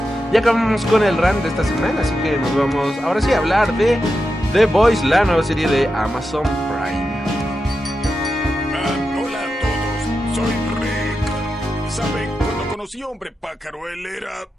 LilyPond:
<<
  \new Staff \with { instrumentName = "Ambient pad" } { \time 4/4 \key aes \mixolydian \tempo 4 = 75 r1 | r1 | <aes' f'' des'''>1 | <aes' ees'' c'''>2.~ <aes' ees'' c'''>8 <bes' f'' f'''>8 | }
  \new Staff \with { instrumentName = "Cello section" } { \time 4/4 \key aes \mixolydian des'1 | ees'2. c'4 | des'1 | ees'2. c'8 f'8 | }
  \new Staff \with { instrumentName = "Grand piano" } { \time 4/4 \key aes \mixolydian <f aes bes des' aes'>4 <f aes bes des' aes'>4 <f aes bes des' ees'>8 <f aes bes des' bes'>8 <f aes bes des' aes'>4 | <ges aes c' ees' aes'>4 <ges aes c' ees' aes'>4 <ges aes c' ees' aes'>8 <ges aes c' ees' ges'>8 <ges aes c' ees' f'>4 | <des' f' aes'>4 <des' f' aes'>4 <des' f' bes'>8 <des' f' aes'>8 <des f' aes'>4 | <c' ees' aes'>4 <c' ees' aes'>4 <c' ees' aes'>8 <c' ees' ges'>8 <c' ees' aes'>8 <ges bes des' f' bes'>8 | }
  \new Staff \with { instrumentName = "Grand piano" } { \clef bass \time 4/4 \key aes \mixolydian bes,4 r2. | aes,4. r2 r8 | des4. r2 r8 | aes,4. r2 r8 | }
  \new Staff \with { instrumentName = "Cello" } { \time 4/4 \key aes \mixolydian r8 aes4. ees'4 des'4 | c'8 bes4 aes2 r8 | r8 aes4. ees'4 des'8 c'8~ | c'8 bes4 aes2 r8 | }
  \new Staff \with { instrumentName = "Fingered electric bass" } { \clef bass \time 4/4 \key aes \mixolydian bes,,8. bes,,8. bes,,4 bes,,4 r8 | aes,,8. aes,,8. aes,,4 aes,,4 c,8 | des,8. des,8. des,4 des,4 r8 | aes,,8. aes,,8. aes,,4 aes,,4 ges,,8 | }
  \new DrumStaff \with { instrumentName = "Drums" } \drummode { \time 4/4 <hho hhp>8 <hho hhp>8 <hho hhp sn>8 <hho hhp bd>8 <hho hhp bd>8 <hho hhp bd>8 <hho hhp sn>8 <hho hhp>8 | <hho hhp bd>8 <hho hhp>8 <hho hhp sn>8 <hho hhp bd>8 <hho hhp bd>8 <hho hhp bd>8 <hho hhp sn>8 <hho hhp>8 | <hho hhp bd>8 <hho hhp>8 <hho hhp sn>8 <hho hhp bd>8 <hho hhp bd>8 <hho hhp bd>8 <hho hhp sn>8 <hho hhp>8 | <hho hhp bd>8 <hho hhp>8 <hho hhp sn>8 <hho hhp>8 <hho hhp bd>8 <hho hhp>8 <hho hhp sn>8 <hho hhp bd>8 | }
>>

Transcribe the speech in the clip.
ya acabamos con el run de esta semana, así que nos vamos ahora sí a hablar de The Voice, la nueva serie de Amazon Prime. Ah, hola a todos, soy Rick. Saben, cuando conocí a Hombre Pájaro, él era...